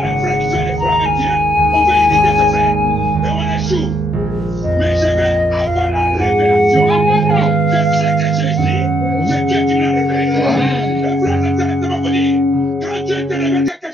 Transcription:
<<
  \new Staff \with { instrumentName = "Flute" } { \time 4/4 \key aes \dorian \tempo 4 = 57 ges''8. bes''16 aes''2~ aes''8 r8 | r8 ees''4 f''16 aes''16 \tuplet 3/2 { ges''4 aes''8 } f''4 | ges''2.~ ges''8 r8 | }
  \new Staff \with { instrumentName = "Harp" } { \clef bass \time 4/4 \key aes \dorian <aes,, bes>8 ees,8 bes8 ees,8 aes,,8 bes8 ees,8 bes8 | bes,,8 f,8 bes8 f,8 aes,8 ees8 ces'8 ees8 | ges,8 des8 des'8 des8 ges,8 des'8 des8 des'8 | }
>>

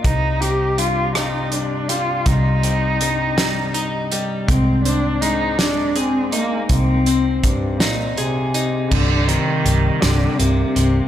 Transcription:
<<
  \new Staff \with { instrumentName = "Cello" } { \time 6/8 \key c \minor \tempo 4. = 54 ees'8 g'8 f'8 ees'8 d'8 f'8 | ees'2~ ees'8 r8 | c'8 d'8 ees'8 d'8 c'8 bes8 | c'4 g,8 bes,8 c4 |
d8 ees4 d8 c4 | }
  \new Staff \with { instrumentName = "Clean electric guitar" } { \clef bass \time 6/8 \key c \minor c,8 c8 g,8 g4 g8 | c,8 c8 g,8 g8 ees'8 g8 | aes,8 c'8 aes4 aes'8 ees'8~ | ees'8 c'4 ees'8 aes'8 ees'8 |
c,8 c8 g8 c8 bes8 c8 | }
  \new Staff \with { instrumentName = "Picked electric bass" } { \clef bass \time 6/8 \key c \minor c,2. | c,2. | c,2. | c,2. |
c,,4 c,,8 c,,8 c,,8 c,,8 | }
  \new DrumStaff \with { instrumentName = "Drums" } \drummode { \time 6/8 <hh bd>8 hh8 hh8 <hh ss>8 hh8 hh8 | <hh bd>8 hh8 hh8 <hh sn>8 hh8 hh8 | <hh bd>8 hh8 hh8 <hh sn>8 hh8 hh8 | <hh bd>8 hh8 <hh bd>8 <hh sn>8 hh8 hh8 |
<cymc bd>8 hh8 hh8 <hh sn>8 hh8 hh8 | }
>>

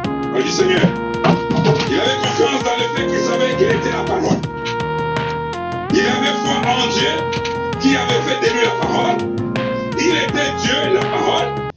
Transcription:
<<
  \new Staff \with { instrumentName = "Flugelhorn" } { \time 4/4 \key bes \dorian \tempo 4 = 82 aes'4 bes'4. aes'4 bes'8 | c''4 bes'8 r8 bes'4. f'8 | aes'4 bes'4. aes'4 bes'8~ | bes'8 r8 c''8 bes'8 aes'8 aes'4. | }
  \new Staff \with { instrumentName = "Synth keys" } { \time 4/4 \key bes \dorian <ees aes bes des' f'>8 r16 <ees aes bes des' f'>2.~ <ees aes bes des' f'>16 | <ees g bes des' f'>8. <ees g bes des' f'>2~ <ees g bes des' f'>8. r8 | <ees aes bes c' g''>8 r16 <ees aes bes c' g''>2~ <ees aes bes c' g''>8. r8 | <des aes bes c' f'>8. <des aes bes c' f'>2~ <des aes bes c' f'>8. r8 | }
  \new Staff \with { instrumentName = "Fingered electric bass" } { \clef bass \time 4/4 \key bes \dorian des,16 r8 des,4.~ des,16 aes,,8 aes,,16 r8. | ees,16 r8 ees,4. bes,,16 ees,4 f,,8 | f,,16 r8 f,,4.~ f,,16 f,8 c,16 r8. | bes,,16 r8 bes,,4. f,16 bes,,4 des,8 | }
  \new DrumStaff \with { instrumentName = "Drums" } \drummode { \time 4/4 <cgho hh bd>16 <cgho hh>16 hh16 <cgho hh>16 <cgho hh sn>16 <cgho hh>16 <hh bd>16 <cgho hh>16 <cgho hh bd>16 <cgho hh>16 <hh bd>16 <cgho hh>16 <cgho hh sn>16 <cgho hh>16 <hh bd>16 <cgho hh>16 | <cgho hh bd>16 <cgho hh>16 hh16 <cgho hh>16 <cgho hh sn>16 cgho16 <hh bd>16 <cgho hh>16 <cgho hh bd>16 cgho16 <hh bd>16 <cgho hh>16 <cgho hh sn>16 cgho16 hh16 <cgho hh>16 | <cgho hh bd>16 <cgho hh>16 hh16 <cgho hh>16 <cgho hh sn>16 <cgho hh>16 <hh bd>16 <cgho hh>16 <cgho hh bd>16 <cgho hh>16 <hh bd>16 <cgho hh>16 <cgho hh sn>16 <cgho hh>16 <hh bd>16 <cgho hh>16 | <cgho hh bd>16 <cgho hh>16 hh16 <cgho hh>16 <cgho hh sn>16 cgho16 <hh bd>16 <cgho hh>16 <cgho hh bd>16 cgho16 <hh bd>16 <cgho hh>16 <cgho hh sn>16 cgho16 hh16 <cgho hh>16 | }
>>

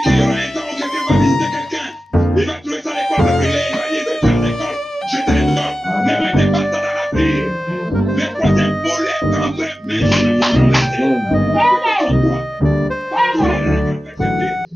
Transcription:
<<
  \new Staff \with { instrumentName = "Violin" } { \time 4/4 \key bes \major \tempo 4 = 115 g''8 e''4 c'''8 bes''4. r8 | r4. g''8 f''8 ees''4. | d''4. g''8 fis''4. r8 | \key g \minor r1 |
r1 | r1 | r1 | }
  \new Staff \with { instrumentName = "Bandoneon" } { \time 4/4 \key bes \major r1 | r1 | r2. fis''4 | \key g \minor d''8 d''4 c''4. bes'16 c''8 d''16 |
ees''2 r4 d''4 | ees''8 g''4 ees''4~ ees''16 d''16 ees''4 | d''8 c''4 d''4 r8 fis''4 | }
  \new Staff \with { instrumentName = "Grand piano" } { \clef bass \time 4/4 \key bes \major <c, c g bes e'>8 r4. <g,, g, c g bes e'>8 r4. | <f, d f bes f'>8 r4. <f, c f a f'>8 r4. | <bes,, bes, d f bes f'>8 r4. <d, d a c' fis'>8 r4. | \key g \minor <g,, g, d g bes g'>8 r4 <d, d g bes g'>8 r4 <g,, g, d g bes g'>8 r8 |
<g,, g, ees g bes g'>8 r4 <g,, g, ees g bes g'>8 r4 <g,, g, ees g bes g'>8 r8 | <c, c ees bes c' g'>8 r4 <g,, g, ees bes c' g'>8 r4 <c, c ees bes c' g'>8 r8 | <d, d g bes g'>8 r4 <d, d g bes g'>8 <d, d fis a fis'>8 r8 <a,, a, d fis a fis'>8 r8 | }
  \new Staff \with { instrumentName = "Double bass" } { \clef bass \time 4/4 \key bes \major c,8 r4. g,,8 r4. | f,8 r4. f,8 r4. | bes,,8 r4. d,8 r4. | \key g \minor g,,8 r4 d,8 r4 g,,8 r8 |
g,,8 r4 g,,8 r4 g,,8 r8 | c,8 r4 g,,8 r4 c,8 r8 | d,8 r4 d,8 d,8 r8 a,,8 r8 | }
>>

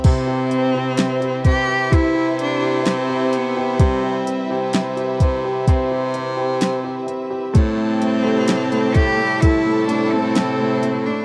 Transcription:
<<
  \new Staff \with { instrumentName = "Violin section" } { \time 4/4 \key c \major \tempo 4 = 64 <e' b' e''>1~ | <e' b' e''>1 | <e' c'' a''>1 | }
  \new Staff \with { instrumentName = "Cello" } { \time 4/4 \key c \major c'4. g'8 e'8 d'8 c'8 b8 | c'4 r2. | c'4. g'8 e'8 d'16 c'4 d'16 | }
  \new Staff \with { instrumentName = "String section" } { \time 4/4 \key c \major << { r1 | r1 | g'2 a'2 | } \\ { r1 | r1 | <c g a e'>1 | } >> }
  \new Staff \with { instrumentName = "Grand piano" } { \time 4/4 \key c \major c16 g'16 c'16 g'16 c'16 g'16 c'16 g'16 e'16 g'8 g'8 g'8 g'16 | g16 g'16 c'16 g'16 c'16 g'16 c'16 g'16 c'16 g'16 c'16 g'16 c'16 g'16 c'16 g'16 | a16 a16 a16 a16 a16 a16 a16 a16 e'16 a16 a16 a16 a16 a16 a16 a16 | }
  \new Staff \with { instrumentName = "Baritone saxophone" } { \clef bass \time 4/4 \key c \major c8. c8. c8 c2 | c8 r16 c8. c8 c4. r8 | a,8. a,8. a,8 a,2 | }
  \new DrumStaff \with { instrumentName = "Drums" } \drummode { \time 4/4 <cymc hh bd>8 hh8 <hh sn>16 hh16 <hh bd>8 <hh bd>8 hh8 <hh sn>8 hh8 | <hh bd>8 hh8 <hh sn>16 hh16 <hh bd>8 <hh bd>8 hh8 <hh sn>8 hh8 | <hh bd>8 hh8 <hh sn>16 hh16 <hh bd>8 <hh bd>8 hh8 <hh sn>8 hh8 | }
>>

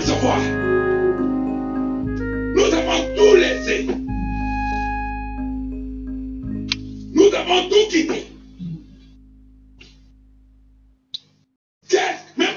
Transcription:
<<
  \new Staff \with { instrumentName = "Clarinet" } { \time 7/8 \key aes \mixolydian \tempo 4 = 90 aes'2~ aes'8 r4 | aes'16 bes'8. c''16 c''8. ees''4 r8 | aes''2~ aes''8 r4 | r2. r8 |
r2. r8 | }
  \new Staff \with { instrumentName = "Vibraphone" } { \time 7/8 \key aes \mixolydian r4 ges'8 ges'16 f'16 ees'4. | r2. r8 | r2. r8 | r2. r8 |
r2. r8 | }
  \new Staff \with { instrumentName = "Kalimba" } { \time 7/8 \key aes \mixolydian r8 c'8 aes'4 c'8 aes'8 c'8 | r8 c'8 aes'4 c'8 aes'8 c'8 | r8 c'8 aes'4 c'8 aes'8 c'8 | <aes c' ees' aes'>2.~ <aes c' ees' aes'>8~ |
<aes c' ees' aes'>2.~ <aes c' ees' aes'>8 | }
  \new Staff \with { instrumentName = "Harmonium" } { \clef bass \time 7/8 \key aes \mixolydian <c ges aes>2.~ <c ges aes>8 | r2. r8 | r2. r8 | r2. r8 |
r2. r8 | }
  \new Staff \with { instrumentName = "Upright bass" } { \clef bass \time 7/8 \key aes \mixolydian aes,,2.~ aes,,8 | aes,,2.~ aes,,8 | aes,,2.~ aes,,8 | aes,,2.~ aes,,8~ |
aes,,2.~ aes,,8 | }
>>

